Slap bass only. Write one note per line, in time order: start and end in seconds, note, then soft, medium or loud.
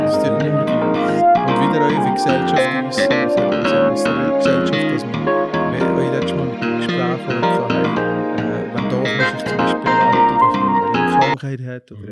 0.40 0.63 G#1 medium
0.67 0.90 A#1 medium
0.94 1.06 A#1 medium
1.08 1.19 G#1 medium
1.35 1.46 A#1 medium
1.48 1.71 C2 loud
1.89 2.12 C2 loud
2.29 2.52 F2 medium
2.56 2.79 C3 loud
2.97 3.08 G2 medium
3.10 3.22 C3 medium
3.37 3.49 C2 loud
3.51 3.62 D2 medium
3.64 3.87 D#2 loud
4.05 4.28 D#2 loud
4.45 4.68 F2 medium
4.72 4.95 D#3 loud
5.14 5.24 D#2 medium
5.54 5.76 E2 loud
5.80 6.03 F2 loud
6.22 6.45 F2 loud
6.62 6.85 A#2 medium
6.88 7.11 F3 loud
7.30 7.41 A#2 medium
7.43 7.55 F3 medium
7.70 7.82 F2 medium
7.84 7.95 A1 medium
7.96 8.19 A#1 loud
8.38 8.61 A#1 medium
8.78 9.01 C2 medium
9.05 9.28 A#2 loud
9.46 9.57 A#1 medium
9.59 9.71 F2 medium
9.86 9.98 A#1 medium
10.00 10.11 B1 medium
10.12 10.36 C2 loud
10.54 10.77 C2 loud
10.94 11.17 F2 medium
11.21 11.34 C3 loud